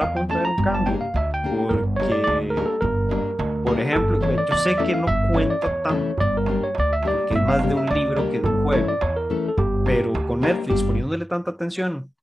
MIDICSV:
0, 0, Header, 1, 5, 480
1, 0, Start_track
1, 0, Tempo, 562324
1, 503, Time_signature, 2, 2, 24, 8
1, 10084, End_track
2, 0, Start_track
2, 0, Title_t, "Tine electric piano"
2, 0, Program_c, 0, 4
2, 14, Note_on_c, 0, 77, 88
2, 133, Note_off_c, 0, 77, 0
2, 141, Note_on_c, 0, 79, 90
2, 194, Note_off_c, 0, 79, 0
2, 263, Note_on_c, 0, 81, 98
2, 382, Note_on_c, 0, 82, 111
2, 391, Note_off_c, 0, 81, 0
2, 633, Note_off_c, 0, 82, 0
2, 636, Note_on_c, 0, 81, 90
2, 734, Note_on_c, 0, 79, 85
2, 751, Note_off_c, 0, 81, 0
2, 793, Note_off_c, 0, 79, 0
2, 860, Note_on_c, 0, 77, 79
2, 984, Note_off_c, 0, 77, 0
2, 999, Note_on_c, 0, 76, 87
2, 1108, Note_off_c, 0, 76, 0
2, 1143, Note_on_c, 0, 79, 98
2, 1444, Note_on_c, 0, 70, 99
2, 1459, Note_off_c, 0, 79, 0
2, 1558, Note_off_c, 0, 70, 0
2, 1677, Note_on_c, 0, 73, 98
2, 1808, Note_on_c, 0, 74, 95
2, 1821, Note_off_c, 0, 73, 0
2, 1901, Note_off_c, 0, 74, 0
2, 1911, Note_on_c, 0, 74, 109
2, 2027, Note_off_c, 0, 74, 0
2, 2136, Note_on_c, 0, 70, 99
2, 2268, Note_on_c, 0, 69, 87
2, 2276, Note_off_c, 0, 70, 0
2, 2397, Note_off_c, 0, 69, 0
2, 2397, Note_on_c, 0, 70, 110
2, 3099, Note_off_c, 0, 70, 0
2, 3352, Note_on_c, 0, 69, 106
2, 3592, Note_off_c, 0, 69, 0
2, 3606, Note_on_c, 0, 73, 87
2, 3736, Note_on_c, 0, 74, 101
2, 3746, Note_off_c, 0, 73, 0
2, 3848, Note_off_c, 0, 74, 0
2, 3858, Note_on_c, 0, 74, 124
2, 4079, Note_on_c, 0, 76, 102
2, 4111, Note_off_c, 0, 74, 0
2, 4214, Note_on_c, 0, 77, 104
2, 4222, Note_off_c, 0, 76, 0
2, 4330, Note_off_c, 0, 77, 0
2, 4332, Note_on_c, 0, 76, 127
2, 4580, Note_on_c, 0, 73, 90
2, 4587, Note_off_c, 0, 76, 0
2, 4698, Note_on_c, 0, 74, 87
2, 4712, Note_off_c, 0, 73, 0
2, 4816, Note_on_c, 0, 73, 99
2, 4824, Note_off_c, 0, 74, 0
2, 5297, Note_on_c, 0, 74, 116
2, 5316, Note_off_c, 0, 73, 0
2, 5430, Note_off_c, 0, 74, 0
2, 5440, Note_on_c, 0, 70, 92
2, 5659, Note_off_c, 0, 70, 0
2, 5664, Note_on_c, 0, 73, 85
2, 5775, Note_off_c, 0, 73, 0
2, 5801, Note_on_c, 0, 74, 114
2, 5913, Note_on_c, 0, 76, 101
2, 5921, Note_off_c, 0, 74, 0
2, 6031, Note_off_c, 0, 76, 0
2, 6040, Note_on_c, 0, 74, 106
2, 6256, Note_off_c, 0, 74, 0
2, 6279, Note_on_c, 0, 76, 112
2, 6388, Note_on_c, 0, 77, 105
2, 6400, Note_off_c, 0, 76, 0
2, 6634, Note_on_c, 0, 76, 83
2, 6635, Note_off_c, 0, 77, 0
2, 6739, Note_off_c, 0, 76, 0
2, 6751, Note_on_c, 0, 74, 103
2, 6987, Note_on_c, 0, 70, 82
2, 6994, Note_off_c, 0, 74, 0
2, 7216, Note_on_c, 0, 69, 105
2, 7232, Note_off_c, 0, 70, 0
2, 7452, Note_on_c, 0, 73, 89
2, 7467, Note_off_c, 0, 69, 0
2, 7572, Note_off_c, 0, 73, 0
2, 7584, Note_on_c, 0, 74, 96
2, 7703, Note_on_c, 0, 73, 92
2, 7704, Note_off_c, 0, 74, 0
2, 7818, Note_off_c, 0, 73, 0
2, 7822, Note_on_c, 0, 70, 86
2, 8071, Note_off_c, 0, 70, 0
2, 8096, Note_on_c, 0, 69, 74
2, 8183, Note_on_c, 0, 67, 98
2, 8199, Note_off_c, 0, 69, 0
2, 8867, Note_off_c, 0, 67, 0
2, 9130, Note_on_c, 0, 67, 87
2, 9357, Note_off_c, 0, 67, 0
2, 10084, End_track
3, 0, Start_track
3, 0, Title_t, "Nylon-string guitar"
3, 0, Program_c, 1, 24
3, 246, Note_on_c, 1, 57, 75
3, 257, Note_on_c, 1, 61, 71
3, 262, Note_on_c, 1, 64, 69
3, 268, Note_on_c, 1, 69, 70
3, 413, Note_off_c, 1, 57, 0
3, 418, Note_off_c, 1, 61, 0
3, 421, Note_off_c, 1, 64, 0
3, 424, Note_off_c, 1, 69, 0
3, 732, Note_on_c, 1, 58, 65
3, 741, Note_on_c, 1, 62, 56
3, 749, Note_on_c, 1, 67, 60
3, 756, Note_on_c, 1, 70, 82
3, 897, Note_off_c, 1, 58, 0
3, 902, Note_off_c, 1, 62, 0
3, 906, Note_off_c, 1, 67, 0
3, 909, Note_off_c, 1, 70, 0
3, 1229, Note_on_c, 1, 58, 77
3, 1240, Note_on_c, 1, 62, 68
3, 1246, Note_on_c, 1, 67, 61
3, 1247, Note_on_c, 1, 70, 76
3, 1386, Note_off_c, 1, 58, 0
3, 1392, Note_off_c, 1, 62, 0
3, 1394, Note_off_c, 1, 70, 0
3, 1395, Note_off_c, 1, 67, 0
3, 1706, Note_on_c, 1, 58, 55
3, 1710, Note_on_c, 1, 55, 67
3, 1715, Note_on_c, 1, 62, 67
3, 1717, Note_on_c, 1, 67, 62
3, 1722, Note_on_c, 1, 70, 74
3, 1866, Note_off_c, 1, 58, 0
3, 1868, Note_off_c, 1, 55, 0
3, 1869, Note_off_c, 1, 62, 0
3, 1871, Note_off_c, 1, 67, 0
3, 1873, Note_off_c, 1, 70, 0
3, 2185, Note_on_c, 1, 55, 76
3, 2189, Note_on_c, 1, 58, 65
3, 2194, Note_on_c, 1, 62, 64
3, 2197, Note_on_c, 1, 67, 69
3, 2200, Note_on_c, 1, 70, 82
3, 2347, Note_off_c, 1, 55, 0
3, 2347, Note_off_c, 1, 58, 0
3, 2348, Note_off_c, 1, 62, 0
3, 2348, Note_off_c, 1, 67, 0
3, 2353, Note_off_c, 1, 70, 0
3, 2639, Note_on_c, 1, 55, 62
3, 2651, Note_on_c, 1, 58, 54
3, 2655, Note_on_c, 1, 62, 66
3, 2660, Note_on_c, 1, 67, 66
3, 2668, Note_on_c, 1, 70, 75
3, 2813, Note_off_c, 1, 55, 0
3, 2819, Note_off_c, 1, 58, 0
3, 2820, Note_off_c, 1, 62, 0
3, 2824, Note_off_c, 1, 67, 0
3, 2825, Note_off_c, 1, 70, 0
3, 3127, Note_on_c, 1, 62, 83
3, 3128, Note_on_c, 1, 55, 98
3, 3131, Note_on_c, 1, 58, 83
3, 3135, Note_on_c, 1, 67, 81
3, 3143, Note_on_c, 1, 70, 94
3, 3296, Note_off_c, 1, 62, 0
3, 3297, Note_off_c, 1, 55, 0
3, 3299, Note_off_c, 1, 58, 0
3, 3300, Note_off_c, 1, 67, 0
3, 3304, Note_off_c, 1, 70, 0
3, 3589, Note_on_c, 1, 52, 73
3, 3592, Note_on_c, 1, 57, 61
3, 3595, Note_on_c, 1, 61, 64
3, 3599, Note_on_c, 1, 64, 65
3, 3603, Note_on_c, 1, 69, 72
3, 3768, Note_off_c, 1, 52, 0
3, 3768, Note_off_c, 1, 57, 0
3, 3771, Note_off_c, 1, 61, 0
3, 3771, Note_off_c, 1, 64, 0
3, 3775, Note_off_c, 1, 69, 0
3, 4079, Note_on_c, 1, 52, 68
3, 4083, Note_on_c, 1, 57, 66
3, 4087, Note_on_c, 1, 61, 73
3, 4089, Note_on_c, 1, 64, 77
3, 4096, Note_on_c, 1, 69, 89
3, 4252, Note_off_c, 1, 52, 0
3, 4254, Note_off_c, 1, 57, 0
3, 4256, Note_off_c, 1, 61, 0
3, 4256, Note_off_c, 1, 64, 0
3, 4261, Note_off_c, 1, 69, 0
3, 4548, Note_on_c, 1, 52, 68
3, 4555, Note_on_c, 1, 57, 61
3, 4562, Note_on_c, 1, 61, 66
3, 4570, Note_on_c, 1, 69, 75
3, 4571, Note_on_c, 1, 64, 66
3, 4726, Note_off_c, 1, 52, 0
3, 4731, Note_off_c, 1, 57, 0
3, 4732, Note_off_c, 1, 61, 0
3, 4737, Note_off_c, 1, 64, 0
3, 4738, Note_off_c, 1, 69, 0
3, 5034, Note_on_c, 1, 52, 73
3, 5041, Note_on_c, 1, 57, 71
3, 5042, Note_on_c, 1, 61, 60
3, 5047, Note_on_c, 1, 69, 83
3, 5050, Note_on_c, 1, 64, 73
3, 5209, Note_off_c, 1, 52, 0
3, 5211, Note_off_c, 1, 57, 0
3, 5213, Note_off_c, 1, 61, 0
3, 5216, Note_off_c, 1, 64, 0
3, 5216, Note_off_c, 1, 69, 0
3, 5530, Note_on_c, 1, 55, 77
3, 5533, Note_on_c, 1, 58, 61
3, 5538, Note_on_c, 1, 62, 62
3, 5538, Note_on_c, 1, 67, 61
3, 5542, Note_on_c, 1, 70, 63
3, 5696, Note_off_c, 1, 55, 0
3, 5698, Note_off_c, 1, 58, 0
3, 5699, Note_off_c, 1, 67, 0
3, 5701, Note_off_c, 1, 62, 0
3, 5701, Note_off_c, 1, 70, 0
3, 6007, Note_on_c, 1, 55, 77
3, 6011, Note_on_c, 1, 58, 65
3, 6018, Note_on_c, 1, 62, 76
3, 6018, Note_on_c, 1, 67, 65
3, 6022, Note_on_c, 1, 70, 83
3, 6175, Note_off_c, 1, 55, 0
3, 6176, Note_off_c, 1, 58, 0
3, 6180, Note_off_c, 1, 62, 0
3, 6180, Note_off_c, 1, 67, 0
3, 6182, Note_off_c, 1, 70, 0
3, 6500, Note_on_c, 1, 55, 77
3, 6505, Note_on_c, 1, 58, 67
3, 6508, Note_on_c, 1, 62, 56
3, 6515, Note_on_c, 1, 67, 67
3, 6519, Note_on_c, 1, 70, 71
3, 6660, Note_off_c, 1, 55, 0
3, 6664, Note_off_c, 1, 58, 0
3, 6664, Note_off_c, 1, 62, 0
3, 6668, Note_off_c, 1, 67, 0
3, 6670, Note_off_c, 1, 70, 0
3, 6979, Note_on_c, 1, 55, 87
3, 6985, Note_on_c, 1, 62, 81
3, 6989, Note_on_c, 1, 58, 71
3, 6992, Note_on_c, 1, 67, 72
3, 6994, Note_on_c, 1, 70, 79
3, 7140, Note_off_c, 1, 55, 0
3, 7141, Note_off_c, 1, 62, 0
3, 7145, Note_off_c, 1, 58, 0
3, 7145, Note_off_c, 1, 67, 0
3, 7147, Note_off_c, 1, 70, 0
3, 7453, Note_on_c, 1, 52, 67
3, 7459, Note_on_c, 1, 57, 55
3, 7461, Note_on_c, 1, 64, 74
3, 7468, Note_on_c, 1, 61, 65
3, 7472, Note_on_c, 1, 69, 69
3, 7616, Note_off_c, 1, 52, 0
3, 7619, Note_off_c, 1, 57, 0
3, 7619, Note_off_c, 1, 64, 0
3, 7624, Note_off_c, 1, 61, 0
3, 7625, Note_off_c, 1, 69, 0
3, 7937, Note_on_c, 1, 52, 73
3, 7940, Note_on_c, 1, 57, 70
3, 7945, Note_on_c, 1, 61, 69
3, 7945, Note_on_c, 1, 64, 69
3, 7946, Note_on_c, 1, 69, 91
3, 8098, Note_off_c, 1, 52, 0
3, 8100, Note_off_c, 1, 57, 0
3, 8101, Note_off_c, 1, 61, 0
3, 8101, Note_off_c, 1, 69, 0
3, 8102, Note_off_c, 1, 64, 0
3, 8411, Note_on_c, 1, 55, 66
3, 8417, Note_on_c, 1, 58, 59
3, 8419, Note_on_c, 1, 62, 62
3, 8422, Note_on_c, 1, 67, 59
3, 8423, Note_on_c, 1, 70, 65
3, 8574, Note_off_c, 1, 55, 0
3, 8576, Note_off_c, 1, 58, 0
3, 8579, Note_off_c, 1, 62, 0
3, 8579, Note_off_c, 1, 67, 0
3, 8579, Note_off_c, 1, 70, 0
3, 8890, Note_on_c, 1, 55, 79
3, 8894, Note_on_c, 1, 58, 85
3, 8901, Note_on_c, 1, 62, 70
3, 8906, Note_on_c, 1, 67, 80
3, 8907, Note_on_c, 1, 70, 97
3, 9053, Note_off_c, 1, 55, 0
3, 9055, Note_off_c, 1, 58, 0
3, 9060, Note_off_c, 1, 62, 0
3, 9060, Note_off_c, 1, 67, 0
3, 9062, Note_off_c, 1, 70, 0
3, 9134, Note_on_c, 1, 55, 84
3, 9140, Note_on_c, 1, 58, 67
3, 9141, Note_on_c, 1, 67, 89
3, 9145, Note_on_c, 1, 62, 70
3, 9361, Note_off_c, 1, 55, 0
3, 9362, Note_off_c, 1, 58, 0
3, 9363, Note_off_c, 1, 62, 0
3, 9363, Note_off_c, 1, 67, 0
3, 10084, End_track
4, 0, Start_track
4, 0, Title_t, "Upright bass"
4, 0, Program_c, 2, 32
4, 13, Note_on_c, 2, 40, 93
4, 304, Note_off_c, 2, 40, 0
4, 493, Note_on_c, 2, 31, 121
4, 785, Note_off_c, 2, 31, 0
4, 972, Note_on_c, 2, 38, 100
4, 1265, Note_off_c, 2, 38, 0
4, 1456, Note_on_c, 2, 31, 101
4, 1748, Note_off_c, 2, 31, 0
4, 1938, Note_on_c, 2, 38, 102
4, 2229, Note_off_c, 2, 38, 0
4, 2406, Note_on_c, 2, 31, 109
4, 2701, Note_off_c, 2, 31, 0
4, 2892, Note_on_c, 2, 38, 105
4, 3185, Note_off_c, 2, 38, 0
4, 3382, Note_on_c, 2, 31, 106
4, 3672, Note_off_c, 2, 31, 0
4, 3863, Note_on_c, 2, 40, 99
4, 4153, Note_off_c, 2, 40, 0
4, 4343, Note_on_c, 2, 31, 113
4, 4632, Note_off_c, 2, 31, 0
4, 4828, Note_on_c, 2, 40, 103
4, 5116, Note_off_c, 2, 40, 0
4, 5299, Note_on_c, 2, 31, 107
4, 5589, Note_off_c, 2, 31, 0
4, 5787, Note_on_c, 2, 38, 96
4, 6075, Note_off_c, 2, 38, 0
4, 6252, Note_on_c, 2, 31, 114
4, 6544, Note_off_c, 2, 31, 0
4, 6747, Note_on_c, 2, 38, 110
4, 7034, Note_off_c, 2, 38, 0
4, 7218, Note_on_c, 2, 31, 110
4, 7507, Note_off_c, 2, 31, 0
4, 7700, Note_on_c, 2, 40, 98
4, 7988, Note_off_c, 2, 40, 0
4, 8174, Note_on_c, 2, 31, 116
4, 8464, Note_off_c, 2, 31, 0
4, 8658, Note_on_c, 2, 38, 97
4, 8946, Note_off_c, 2, 38, 0
4, 9137, Note_on_c, 2, 31, 105
4, 9361, Note_off_c, 2, 31, 0
4, 10084, End_track
5, 0, Start_track
5, 0, Title_t, "Darbuka"
5, 8, Note_on_c, 9, 63, 72
5, 93, Note_off_c, 9, 63, 0
5, 253, Note_on_c, 9, 63, 66
5, 338, Note_off_c, 9, 63, 0
5, 499, Note_on_c, 9, 64, 88
5, 585, Note_off_c, 9, 64, 0
5, 631, Note_on_c, 9, 63, 28
5, 717, Note_off_c, 9, 63, 0
5, 740, Note_on_c, 9, 63, 70
5, 826, Note_off_c, 9, 63, 0
5, 877, Note_on_c, 9, 63, 28
5, 962, Note_off_c, 9, 63, 0
5, 988, Note_on_c, 9, 63, 80
5, 1073, Note_off_c, 9, 63, 0
5, 1124, Note_on_c, 9, 63, 29
5, 1209, Note_off_c, 9, 63, 0
5, 1371, Note_on_c, 9, 63, 24
5, 1457, Note_off_c, 9, 63, 0
5, 1484, Note_on_c, 9, 64, 92
5, 1569, Note_off_c, 9, 64, 0
5, 1705, Note_on_c, 9, 63, 79
5, 1790, Note_off_c, 9, 63, 0
5, 1834, Note_on_c, 9, 63, 33
5, 1920, Note_off_c, 9, 63, 0
5, 1942, Note_on_c, 9, 63, 82
5, 2028, Note_off_c, 9, 63, 0
5, 2079, Note_on_c, 9, 63, 28
5, 2164, Note_off_c, 9, 63, 0
5, 2195, Note_on_c, 9, 63, 73
5, 2281, Note_off_c, 9, 63, 0
5, 2326, Note_on_c, 9, 63, 25
5, 2412, Note_off_c, 9, 63, 0
5, 2426, Note_on_c, 9, 64, 92
5, 2511, Note_off_c, 9, 64, 0
5, 2658, Note_on_c, 9, 63, 82
5, 2743, Note_off_c, 9, 63, 0
5, 2792, Note_on_c, 9, 63, 30
5, 2877, Note_off_c, 9, 63, 0
5, 2898, Note_on_c, 9, 63, 89
5, 2983, Note_off_c, 9, 63, 0
5, 3020, Note_on_c, 9, 63, 29
5, 3105, Note_off_c, 9, 63, 0
5, 3131, Note_on_c, 9, 63, 82
5, 3216, Note_off_c, 9, 63, 0
5, 3266, Note_on_c, 9, 63, 30
5, 3351, Note_off_c, 9, 63, 0
5, 3376, Note_on_c, 9, 64, 93
5, 3461, Note_off_c, 9, 64, 0
5, 3614, Note_on_c, 9, 63, 74
5, 3700, Note_off_c, 9, 63, 0
5, 3745, Note_on_c, 9, 63, 28
5, 3831, Note_off_c, 9, 63, 0
5, 3848, Note_on_c, 9, 63, 89
5, 3933, Note_off_c, 9, 63, 0
5, 3972, Note_on_c, 9, 63, 24
5, 4058, Note_off_c, 9, 63, 0
5, 4096, Note_on_c, 9, 63, 75
5, 4182, Note_off_c, 9, 63, 0
5, 4211, Note_on_c, 9, 63, 29
5, 4297, Note_off_c, 9, 63, 0
5, 4326, Note_on_c, 9, 64, 95
5, 4411, Note_off_c, 9, 64, 0
5, 4448, Note_on_c, 9, 63, 23
5, 4533, Note_off_c, 9, 63, 0
5, 4560, Note_on_c, 9, 63, 77
5, 4645, Note_off_c, 9, 63, 0
5, 4692, Note_on_c, 9, 63, 31
5, 4777, Note_off_c, 9, 63, 0
5, 4798, Note_on_c, 9, 63, 81
5, 4884, Note_off_c, 9, 63, 0
5, 4915, Note_on_c, 9, 63, 27
5, 5000, Note_off_c, 9, 63, 0
5, 5030, Note_on_c, 9, 63, 79
5, 5116, Note_off_c, 9, 63, 0
5, 5160, Note_on_c, 9, 63, 28
5, 5246, Note_off_c, 9, 63, 0
5, 5271, Note_on_c, 9, 64, 93
5, 5357, Note_off_c, 9, 64, 0
5, 5518, Note_on_c, 9, 63, 73
5, 5603, Note_off_c, 9, 63, 0
5, 5652, Note_on_c, 9, 63, 32
5, 5737, Note_off_c, 9, 63, 0
5, 5759, Note_on_c, 9, 63, 76
5, 5845, Note_off_c, 9, 63, 0
5, 5892, Note_on_c, 9, 63, 24
5, 5977, Note_off_c, 9, 63, 0
5, 5998, Note_on_c, 9, 63, 68
5, 6083, Note_off_c, 9, 63, 0
5, 6130, Note_on_c, 9, 63, 32
5, 6215, Note_off_c, 9, 63, 0
5, 6238, Note_on_c, 9, 64, 98
5, 6323, Note_off_c, 9, 64, 0
5, 6479, Note_on_c, 9, 63, 80
5, 6565, Note_off_c, 9, 63, 0
5, 6608, Note_on_c, 9, 63, 35
5, 6693, Note_off_c, 9, 63, 0
5, 6722, Note_on_c, 9, 63, 86
5, 6807, Note_off_c, 9, 63, 0
5, 6844, Note_on_c, 9, 63, 28
5, 6930, Note_off_c, 9, 63, 0
5, 6970, Note_on_c, 9, 63, 76
5, 7055, Note_off_c, 9, 63, 0
5, 7089, Note_on_c, 9, 63, 30
5, 7174, Note_off_c, 9, 63, 0
5, 7201, Note_on_c, 9, 64, 114
5, 7287, Note_off_c, 9, 64, 0
5, 7449, Note_on_c, 9, 63, 84
5, 7535, Note_off_c, 9, 63, 0
5, 7693, Note_on_c, 9, 63, 97
5, 7779, Note_off_c, 9, 63, 0
5, 7809, Note_on_c, 9, 63, 30
5, 7894, Note_off_c, 9, 63, 0
5, 8046, Note_on_c, 9, 63, 28
5, 8131, Note_off_c, 9, 63, 0
5, 8174, Note_on_c, 9, 64, 98
5, 8259, Note_off_c, 9, 64, 0
5, 8300, Note_on_c, 9, 63, 27
5, 8385, Note_off_c, 9, 63, 0
5, 8417, Note_on_c, 9, 63, 72
5, 8502, Note_off_c, 9, 63, 0
5, 8553, Note_on_c, 9, 63, 32
5, 8638, Note_off_c, 9, 63, 0
5, 8665, Note_on_c, 9, 63, 80
5, 8750, Note_off_c, 9, 63, 0
5, 8792, Note_on_c, 9, 63, 30
5, 8877, Note_off_c, 9, 63, 0
5, 8905, Note_on_c, 9, 63, 83
5, 8990, Note_off_c, 9, 63, 0
5, 9029, Note_on_c, 9, 63, 29
5, 9114, Note_off_c, 9, 63, 0
5, 9146, Note_on_c, 9, 64, 92
5, 9232, Note_off_c, 9, 64, 0
5, 10084, End_track
0, 0, End_of_file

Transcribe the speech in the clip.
a punto de ver un cambio, porque, por ejemplo, yo sé que no cuenta tanto, porque es más de un libro que de un juego, pero con Netflix poniéndole tanta atención